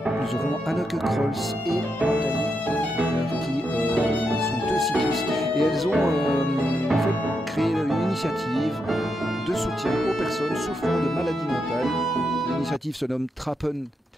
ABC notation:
X:1
M:3/4
L:1/16
Q:1/4=184
K:A
V:1 name="Violin"
c12 | z4 =f6 =c2 | e8 g2 f2 | e2 d2 e4 e4 |
f2 f2 a4 g4 | f2 e2 ^d6 B2 | c8 e3 d | c8 z4 |
[K:Am] z12 | z12 | z12 | z8 ^G2 A2 |
B8 E2 ^G2 |]
V:2 name="Bandoneon"
z12 | z12 | z12 | z12 |
z12 | z12 | z12 | z8 [Ee]2 [Gg]2 |
[K:Am] [Aa]8 [Dd]2 [Ee]2 | [Ff]8 [Ee]2 [^G^g]2 | [Aa]8 [^G^g]2 [^F^f]2 | [Ee]8 [^G^g]2 [Aa]2 |
[Bb]8 [Ee]2 [^G^g]2 |]
V:3 name="String section"
z12 | z12 | z12 | z12 |
[DFA]2 z2 [DFA]2 z2 [DFA]2 z2 | [B,^DA]2 z2 [B,DA]2 z2 [B,DA]2 z2 | [E,CEA]2 z2 [E,CEA]2 z2 [DEG]2 z2 | [CEA]2 z2 [CEA]2 z2 [CEA]2 z2 |
[K:Am] [CEA]2 z2 [CEA]2 z2 [CEA]2 z2 | [A,DFA]2 z2 [A,DFA]2 z2 [A,DFA]2 z2 | [B,^DA]2 z2 [B,DA]2 z2 [B,DA]2 z2 | [B,EA]2 z2 [B,E^G]2 z2 [B,EG]2 z2 |
[B,E^G]2 z2 [B,EG]2 z2 [B,EG]2 z2 |]
V:4 name="Upright piano" clef=bass
[A,,,A,,E,A,CA]2 z2 [E,,,E,,E,A,CA]2 z2 [A,,,A,,E,A,CA]2 z/2 F,,,/2 =G,,,/2 ^G,,,/2 | [A,,,A,,=F,A,=C=G]2 z2 [A,,,A,,F,A,CG]2 z2 [A,,,A,,F,A,CG]2 z2 | [D,,D,E,A,DA]2 z2 [A,,,A,,E,A,DA]2 z2 [D,,D,E,A,DA]2 z2 | [E,,E,G,B,G]2 z2 [B,,,B,,E,G,B,G]2 z2 [E,,E,G,B,G]2 z/2 B,,,/2 =C,,/2 ^C,,/2 |
[D,,D,F,A,DA]2 z2 [A,,,A,,F,A,DA]2 z2 [D,,D,F,A,DA]2 z2 | [B,,,B,,F,B,^DA]2 z2 [F,,,F,,F,B,DA]2 z2 [B,,,B,,F,B,DA]2 z2 | [E,,E,A,CA]2 z2 [E,,E,A,CA]2 z2 [E,,E,B,DG]2 z2 | [A,,,A,,E,A,CA]2 z2 [E,,,E,,E,A,CA]2 z2 [A,,,A,,E,A,CA]2 z2 |
[K:Am] [A,,,A,,E,A,CA]2 z2 [E,,,E,,E,A,CA]2 z2 [A,,,A,,E,A,CA]2 z/2 ^F,,,/2 G,,,/2 ^G,,,/2 | [A,,,A,,F,A,DA]2 z2 [A,,,A,,F,A,DA]2 z2 [A,,,A,,F,A,DA]2 z2 | [B,,,B,,^F,B,^DA]2 z2 [^F,,,^F,,F,B,DA]2 z2 [B,,,B,,F,B,DA]2 z2 | [E,,E,A,B,A]2 z2 [E,,E,^G,B,^G]2 z2 [B,,,B,,E,G,B,G]2 z2 |
[E,,E,^G,B,^G]2 z2 [B,,,B,,E,G,B,G]2 z2 [E,,E,G,B,G]2 z/2 ^F,,,/2 z |]